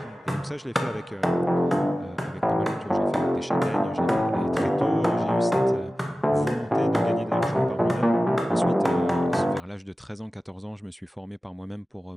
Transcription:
0.28 cajon bass loud
0.76 cajon bass loud
0.76 cajon slap loud
1.23 1.42 F1 loud
1.23 cajon bass loud
1.23 cajon slap medium
1.47 1.66 F1 loud
1.71 1.90 G1 medium
1.71 cajon bass loud
1.71 cajon slap medium
2.18 cajon bass loud
2.18 cajon slap medium
2.43 2.61 A1 loud
2.66 cajon bass loud
2.66 cajon slap medium
2.90 3.09 G1 medium
3.14 3.33 F1 loud
3.14 cajon bass loud
3.14 cajon slap medium
3.50 3.59 F1 loud
3.62 cajon bass loud
3.62 cajon slap medium
3.74 3.83 G1 medium
3.98 4.07 F1 medium
4.09 4.28 A1 loud
4.09 cajon bass loud
4.09 cajon slap medium
4.33 4.58 F1 medium
4.57 4.75 G1 medium
4.57 cajon bass loud
4.57 cajon slap medium
4.81 4.99 A1 medium
5.04 5.23 A#1 loud
5.04 cajon bass loud
5.04 cajon slap medium
5.17 cajon slap soft
5.28 5.47 A#1 loud
5.28 cajon slap soft
5.41 cajon slap soft
5.52 5.71 C2 medium
5.52 cajon bass loud
5.52 cajon slap medium
5.65 cajon slap soft
5.76 cajon slap soft
5.88 cajon slap soft
5.99 cajon bass loud
5.99 cajon slap medium
6.12 cajon slap soft
6.23 6.42 D2 medium
6.23 cajon slap soft
6.36 cajon slap soft
6.47 cajon bass loud
6.47 cajon slap medium
6.60 cajon slap soft
6.71 6.90 A1 loud
6.84 cajon slap soft
6.95 7.14 A#1 loud
6.95 cajon bass loud
6.95 cajon slap medium
7.07 cajon slap soft
7.19 cajon slap soft
7.31 7.40 A#1 loud
7.31 cajon slap soft
7.42 cajon bass loud
7.42 cajon slap medium
7.55 7.64 C2 medium
7.66 cajon slap soft
7.79 7.88 A#1 medium
7.79 cajon slap soft
7.90 cajon bass loud
7.90 cajon slap medium
8.03 8.12 A#2 medium
8.14 8.24 A#1 medium
8.14 cajon slap soft
8.26 8.35 C2 loud
8.26 cajon slap soft
8.38 cajon bass loud
8.38 cajon slap medium
8.50 8.59 A#1 medium
8.50 cajon slap soft
8.61 8.71 F1 loud
8.61 cajon slap soft
8.74 8.83 G1 medium
8.74 cajon slap soft
8.85 9.04 F1 loud
8.85 cajon bass loud
8.85 cajon slap medium
8.98 cajon slap soft
9.09 9.28 F1 loud
9.09 cajon slap medium
9.22 cajon slap soft
9.33 9.52 G1 loud
9.33 cajon bass loud
9.33 cajon slap medium
9.46 cajon slap soft
9.57 cajon slap medium

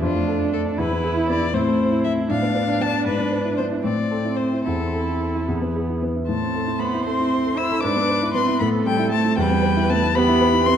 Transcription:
0.01 0.75 F2 medium
0.01 0.79 D4 medium
0.01 0.51 F4 medium
0.15 0.34 A3 soft
0.28 0.47 A4 medium
0.40 0.60 D4 soft
0.53 0.73 A3 soft
0.53 0.61 A4 medium
0.65 0.77 D4 medium
0.77 1.52 E2 medium
0.77 1.53 E4 medium
0.77 1.28 B4 medium
0.91 1.11 B3 soft
1.04 1.24 G#4 medium
1.17 1.36 E4 soft
1.29 1.49 B3 medium
1.29 1.55 D5 loud
1.42 1.54 E4 medium
1.54 2.27 A2 medium
1.54 2.28 C4 medium
1.54 2.31 E4 medium
1.54 2.03 C5 medium
1.67 1.87 A3 medium
1.80 2.00 C5 medium
1.92 2.12 E4 soft
2.04 2.25 A3 soft
2.04 2.12 E5 medium
2.18 2.30 E4 medium
2.30 3.03 A2 medium
2.30 3.85 D4 medium
2.30 3.81 D4 medium
2.30 2.83 F5 loud
2.42 2.62 B3 soft
2.55 2.75 B4 medium
2.68 2.88 D4 medium
2.80 3.00 B3 medium
2.80 3.06 A5 loud
2.93 3.05 D4 soft
3.06 3.81 G#2 medium
3.06 3.57 B4 medium
3.19 3.39 B3 soft
3.31 3.52 B4 medium
3.45 3.65 E4 soft
3.57 3.79 B3 soft
3.57 3.65 C5 medium
3.72 3.84 E4 soft
3.83 4.63 A2 medium
3.83 4.65 C4 medium
3.83 4.67 C4 medium
3.83 4.38 D5 medium
3.98 4.19 C4 soft
4.11 4.33 A4 soft
4.25 4.47 E4 soft
4.36 4.60 C4 soft
4.36 4.64 C5 medium
4.53 4.66 E4 soft
4.64 5.45 E2 soft
4.64 5.48 C4 soft
4.64 5.88 E4 medium
4.64 5.45 A4 medium
4.80 5.01 C4 soft
4.93 5.15 A4 soft
5.07 5.28 E4 soft
5.21 5.42 C4 soft
5.35 5.48 E4 soft
5.46 6.26 E2 medium
5.46 6.07 B3 medium
5.62 5.83 B3 soft
5.76 5.97 G#4 soft
5.89 6.10 E4 soft
6.02 6.23 B3 soft
6.16 6.29 E4 soft
6.28 7.80 A2 medium
6.28 6.81 A3 medium
6.28 7.80 C5 medium
6.28 6.81 A5 medium
6.42 6.62 C4 soft
6.55 6.75 A4 medium
6.67 6.88 E4 soft
6.79 7.06 B3 medium
6.79 7.01 C4 medium
6.79 7.05 B5 medium
6.94 7.14 E4 medium
7.05 7.59 C4 medium
7.05 7.27 A4 medium
7.05 7.59 C6 medium
7.20 7.40 E4 soft
7.33 7.53 C5 medium
7.46 7.66 A4 medium
7.57 7.83 E4 medium
7.57 7.79 C5 medium
7.57 7.82 E6 loud
7.71 7.84 A4 medium
7.83 8.59 G#2 medium
7.83 8.34 D4 medium
7.83 8.63 B4 medium
7.83 8.34 D6 loud
7.96 8.17 B3 medium
8.09 8.30 B4 medium
8.22 8.43 E4 medium
8.34 8.55 B3 medium
8.34 8.63 C4 medium
8.34 8.59 C6 loud
8.48 8.61 E4 medium
8.60 9.36 A2 medium
8.60 8.87 B3 medium
8.60 9.38 A4 medium
8.60 8.68 B5 loud
8.74 8.94 C4 medium
8.87 9.14 G3 medium
8.87 9.07 A4 medium
8.87 9.11 G5 loud
8.99 9.20 E4 medium
9.12 9.41 A3 medium
9.12 9.33 C4 medium
9.12 9.38 A5 loud
9.25 9.38 E4 medium
9.37 10.77 E2 medium
9.37 9.90 G3 medium
9.37 10.14 B4 medium
9.37 9.91 G5 loud
9.51 9.72 B3 medium
9.63 9.84 B4 medium
9.76 9.97 E4 medium
9.90 9.99 A3 medium
9.90 10.11 B3 medium
9.90 10.17 A5 loud
10.03 10.24 E4 medium
10.15 10.65 B3 loud
10.15 10.77 G4 medium
10.15 10.36 B4 medium
10.15 10.67 B5 loud
10.28 10.49 E4 medium
10.41 10.61 B4 medium
10.54 10.74 E4 medium
10.66 10.77 C4 loud
10.66 10.77 B4 medium
10.66 10.77 C6 loud

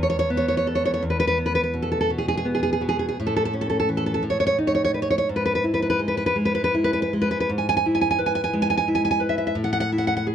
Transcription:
0.00 0.99 E2 medium
0.00 0.08 C#5 medium
0.10 0.18 C#5 medium
0.19 0.29 C#5 medium
0.30 1.02 B3 soft
0.37 0.47 C#5 medium
0.48 0.56 C#5 medium
0.57 0.66 C#5 medium
0.67 1.03 A4 medium
0.75 0.84 C#5 medium
0.85 0.92 C#5 medium
0.94 1.02 C#5 medium
1.03 3.13 E2 medium
1.10 1.18 B4 medium
1.20 1.26 B4 medium
1.27 1.37 B4 medium
1.38 2.44 B3 soft
1.46 1.54 B4 medium
1.55 1.62 B4 medium
1.74 2.09 B2 soft
1.82 1.90 A4 medium
1.92 1.99 A4 medium
2.01 2.10 A4 medium
2.10 2.80 B2 soft
2.18 2.27 G#4 medium
2.28 2.36 G#4 medium
2.37 2.46 G#4 medium
2.45 3.16 B3 soft
2.55 2.62 G#4 medium
2.63 2.71 G#4 medium
2.73 2.82 G#4 medium
2.81 3.16 B2 soft
2.89 2.98 G#4 medium
2.99 3.07 G#4 medium
3.09 3.17 G#4 medium
3.20 4.21 A2 medium
3.27 3.35 A4 medium
3.36 3.44 A4 medium
3.45 3.53 A4 medium
3.53 4.23 C#4 soft
3.61 3.68 A4 medium
3.70 3.78 A4 medium
3.80 3.88 A4 medium
3.89 4.23 E3 soft
3.97 4.05 A4 medium
4.06 4.13 A4 medium
4.14 4.23 A4 medium
4.23 5.25 A2 medium
4.30 4.39 C#5 medium
4.40 4.45 C#5 medium
4.47 4.56 C#5 medium
4.58 5.28 D#4 soft
4.67 4.73 C#5 medium
4.75 4.83 C#5 medium
4.85 4.93 C#5 medium
4.94 5.02 B4 soft
5.02 5.09 C#5 medium
5.10 5.17 C#5 medium
5.18 5.27 C#5 medium
5.29 7.46 G#2 medium
5.36 5.44 B4 medium
5.46 5.54 B4 medium
5.55 5.64 B4 medium
5.64 6.73 E4 soft
5.74 5.81 B4 medium
5.82 5.89 B4 medium
5.90 5.99 B4 medium
5.99 6.35 G#3 soft
6.08 6.16 B4 medium
6.17 6.25 B4 medium
6.26 6.35 B4 medium
6.36 7.12 G#3 soft
6.45 6.54 B4 medium
6.55 6.63 B4 medium
6.64 6.73 B4 medium
6.74 7.50 E4 medium
6.84 6.92 B4 medium
6.93 7.01 B4 medium
7.02 7.12 B4 medium
7.13 7.50 G#3 soft
7.22 7.30 B4 medium
7.31 7.39 B4 medium
7.40 7.49 B4 medium
7.49 9.52 G#2 medium
7.58 7.67 G#5 medium
7.69 7.76 G#5 medium
7.77 7.85 G#5 medium
7.86 8.87 E4 soft
7.95 8.00 G#5 medium
8.01 8.09 G#5 medium
8.11 8.19 G#5 medium
8.19 9.19 B4 medium
8.26 8.34 G#5 medium
8.35 8.43 G#5 medium
8.44 8.53 G#5 medium
8.53 9.55 G#3 soft
8.62 8.69 G#5 medium
8.70 8.76 G#5 medium
8.77 8.87 G#5 medium
8.88 9.56 E4 soft
8.95 9.04 G#5 medium
9.05 9.10 G#5 medium
9.11 9.21 G#5 medium
9.20 9.55 B4 medium
9.29 9.37 E5 medium
9.38 9.46 E5 medium
9.47 9.56 E5 medium
9.55 10.34 A2 medium
9.64 9.71 F#5 medium
9.73 9.79 F#5 medium
9.80 9.90 F#5 medium
9.92 10.34 E4 soft
9.98 10.06 F#5 medium
10.07 10.15 F#5 medium
10.17 10.26 F#5 medium
10.27 10.34 G#4 soft

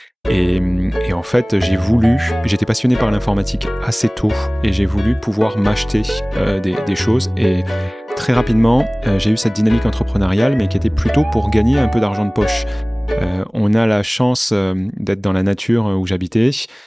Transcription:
0.25 1.12 A1 medium
0.25 0.93 E4 medium
0.25 0.89 E4 medium
0.25 0.92 A4 medium
0.25 0.89 A4 medium
0.25 0.92 C#5 medium
0.92 1.33 E4 soft
0.92 1.31 A4 medium
0.92 1.57 A4 medium
0.92 1.32 C#5 medium
0.92 1.61 C#5 medium
1.32 1.59 E4 soft
1.32 1.59 A4 soft
1.60 2.48 E2 medium
1.60 2.27 E4 medium
1.60 2.26 G#4 medium
1.60 2.27 A4 medium
1.60 1.99 C#5 medium
1.60 2.02 E5 medium
2.03 2.27 D5 medium
2.03 2.29 F#5 medium
2.27 2.94 E4 medium
2.27 2.95 G#4 medium
2.27 2.95 A4 medium
2.27 2.94 C#5 medium
2.31 2.93 C#5 medium
2.31 2.93 E5 medium
2.94 3.83 F#1 medium
2.94 3.62 E4 medium
2.94 3.62 F#4 medium
2.94 3.61 A#4 medium
2.94 3.63 C#5 medium
2.99 3.60 A#4 medium
2.99 3.66 C#5 medium
3.62 4.02 E4 medium
3.62 4.02 F#4 medium
3.62 4.01 A#4 soft
3.62 4.00 C#5 medium
3.66 4.28 F#4 medium
3.66 4.28 A#4 medium
4.02 4.29 E4 soft
4.02 4.28 F#4 soft
4.02 4.29 C#5 medium
4.29 5.18 C#2 medium
4.29 4.97 E4 medium
4.29 4.97 F#4 medium
4.29 4.97 A#4 medium
4.29 4.97 C#5 medium
4.97 5.65 E4 medium
4.97 5.65 F#4 medium
4.97 5.64 C#5 medium
5.41 6.03 F#4 medium
5.41 6.08 B4 medium
5.64 6.53 F#1 medium
5.64 6.32 D4 medium
5.64 6.32 F#4 medium
5.64 6.30 A4 medium
5.64 6.33 B4 medium
6.09 6.32 A4 soft
6.09 6.35 C#5 medium
6.31 6.73 D4 medium
6.31 6.72 F#4 medium
6.31 6.72 A4 soft
6.31 6.71 B4 medium
6.31 6.72 B4 medium
6.36 6.47 C#5 medium
6.47 6.76 D5 medium
6.72 6.98 D4 soft
6.72 6.99 F#4 soft
6.72 7.38 G#4 medium
6.72 6.99 B4 medium
6.72 7.43 B4 medium
6.99 7.87 F#2 medium
6.99 7.68 D4 medium
6.99 7.68 F#4 medium
6.99 7.69 B4 medium
7.43 7.67 A4 medium
7.43 7.69 C#5 medium
7.67 8.08 D4 medium
7.67 8.08 F#4 medium
7.67 8.08 A4 medium
7.67 8.06 B4 medium
7.67 8.07 B4 medium
7.67 8.10 D5 medium
8.08 8.34 D4 soft
8.08 8.36 F#4 soft
8.08 8.73 G#4 medium
8.08 8.35 B4 soft
8.08 8.79 B4 medium
8.35 9.23 E1 medium
8.35 9.03 D4 medium
8.35 9.03 E4 medium
8.35 9.01 G#4 medium
8.35 9.03 B4 medium
8.79 9.03 C#5 medium
8.79 9.03 E5 medium
9.02 9.43 D4 medium
9.02 9.42 E4 medium
9.02 9.43 G#4 soft
9.02 9.41 B4 medium
9.02 10.36 B4 medium
9.07 10.41 D5 medium
9.43 9.69 D4 soft
9.43 9.70 E4 soft
9.43 9.70 B4 medium
9.70 10.28 B1 medium
9.70 10.37 D4 medium
9.70 10.37 E4 medium
9.70 10.36 G#4 medium
9.70 10.38 B4 medium
10.38 11.05 D4 medium
10.38 11.05 E4 medium
10.38 11.05 G#4 medium
10.38 11.04 B4 medium
10.38 11.03 B4 medium
10.42 11.08 E5 medium
10.58 10.76 F#2 medium
10.78 10.90 E2 medium
10.92 11.04 D2 medium
11.05 11.93 D2 medium
11.05 11.73 D4 medium
11.05 11.74 F#4 medium
11.05 11.73 A4 medium
11.05 11.70 D5 medium
11.09 11.77 G#5 medium
11.73 12.14 D4 soft
11.73 12.13 F#4 medium
11.73 12.13 A4 medium
11.77 12.38 D5 medium
11.77 12.45 F#5 medium
12.14 12.40 D4 soft
12.14 12.40 F#4 soft
12.40 13.28 A1 medium
12.40 13.08 D4 medium
12.40 13.09 F#4 medium
12.40 13.08 A4 medium
12.40 13.08 C#5 medium
12.44 13.06 C#5 medium
12.44 13.10 E5 medium
13.08 13.39 D4 medium
13.08 13.39 F#4 medium
13.08 13.39 A4 medium
13.08 13.39 D5 medium

